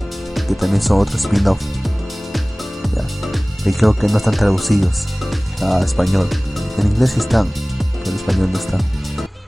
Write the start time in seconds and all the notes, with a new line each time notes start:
Already playing: D4 C5 F6
0.00 F3 A3 C4 F4, closed hi-hat
0.11 open hi-hat, tambourine, shaker
0.25 closed hi-hat, tambourine, shaker
0.36 F3 A3 C4 E4, kick, snare, closed hi-hat, tambourine, shaker
0.50 closed hi-hat
0.61 F3 A3 C4 E4, muted fingered electric bass stroke, open hi-hat, tambourine, high woodblock, shaker
0.75 A1, closed hi-hat, tambourine, shaker
0.86 kick, closed hi-hat, tambourine, shaker
1.00 D2, closed hi-hat, tambourine
1.10 open hi-hat, tambourine, shaker
1.24 F3 A3 C4 E4, closed hi-hat, tambourine, high woodblock, shaker
1.35 kick, snare, closed hi-hat, tambourine, shaker
1.49 D2, tambourine
1.60 D2, open hi-hat, tambourine, shaker
1.73 C2, closed hi-hat, tambourine, shaker
1.84 F3 A3 C4 E4, kick, closed hi-hat, tambourine, shaker
1.98 F3 A3 C4 E4, closed hi-hat
2.10 open hi-hat, tambourine, shaker
2.24 closed hi-hat, tambourine, shaker
2.34 kick, snare, closed hi-hat, tambourine, shaker
2.49 closed hi-hat
2.58 F3 A3 C4 D4, open hi-hat, tambourine, high woodblock, shaker
2.73 closed hi-hat, tambourine, shaker
2.84 G1 C4 A4, kick, closed hi-hat, tambourine, shaker
2.98 closed hi-hat, tambourine
3.09 open hi-hat, tambourine, shaker
3.22 F3 A3 C4 D4, closed hi-hat, tambourine, high woodblock, shaker
3.34 kick, snare, closed hi-hat, tambourine, shaker
3.47 G1, tambourine
3.59 G1, open hi-hat, tambourine, shaker
3.73 F1, closed hi-hat, tambourine, shaker
3.83 kick, closed hi-hat, tambourine, shaker
3.97 F3 A3 C4 E4, closed hi-hat
4.08 open hi-hat, tambourine, shaker
4.22 closed hi-hat, tambourine, shaker
4.33 F3 A3 C4 D4, kick, snare, closed hi-hat, tambourine, shaker
4.47 closed hi-hat
4.58 F3 A3 C4 D4, muted fingered electric bass stroke, open hi-hat, tambourine, high woodblock, shaker
4.72 D2, closed hi-hat, tambourine, shaker
4.82 B4, kick, closed hi-hat, tambourine, shaker
4.97 G1, closed hi-hat, tambourine
5.07 open hi-hat, tambourine, shaker
5.21 F3 A3 C4 D4, closed hi-hat, tambourine, high woodblock, shaker
5.32 kick, snare, closed hi-hat, tambourine, shaker
5.46 G1, tambourine
5.57 G1, open hi-hat, tambourine, shaker
5.71 F1, closed hi-hat, tambourine, shaker
5.82 F3 A3 C4 D4, kick, closed hi-hat, tambourine, shaker
5.95 F3 A3 C4 D4, muted fingered electric bass stroke, closed hi-hat
6.06 G1, open hi-hat, tambourine, shaker
6.21 closed hi-hat, tambourine, shaker
6.31 kick, snare, closed hi-hat, tambourine, shaker
6.45 D2, closed hi-hat, tambourine
6.55 G1 F3 A3 C4 E4, open hi-hat, tambourine, high woodblock, shaker
6.70 closed hi-hat, tambourine, shaker
6.81 D2 D4 C5, kick, closed hi-hat, tambourine, shaker
6.95 closed hi-hat, tambourine
7.06 open hi-hat, tambourine, shaker
7.19 F3 A3 C4 E4, closed hi-hat, tambourine, high woodblock, shaker
7.31 kick, snare, closed hi-hat, tambourine, shaker
7.45 D2, tambourine
7.55 D2, open hi-hat, tambourine, shaker
7.69 C2, closed hi-hat, tambourine, shaker
7.80 kick, closed hi-hat, tambourine, shaker
7.93 F3 A3 C4 F4, closed hi-hat
8.05 open hi-hat, tambourine, shaker
8.18 closed hi-hat, tambourine, shaker
8.29 F3 A3 C4 E4, kick, snare, closed hi-hat, tambourine, shaker
8.44 closed hi-hat
8.54 F3 A3 C4 E4, muted fingered electric bass stroke, open hi-hat, tambourine, high woodblock, shaker
8.68 A1, closed hi-hat, tambourine, shaker
8.79 B4, kick, closed hi-hat, tambourine, shaker
8.93 D2, closed hi-hat, tambourine
9.04 open hi-hat, tambourine, shaker
9.18 F3 A3 C4 E4, closed hi-hat, tambourine, high woodblock, shaker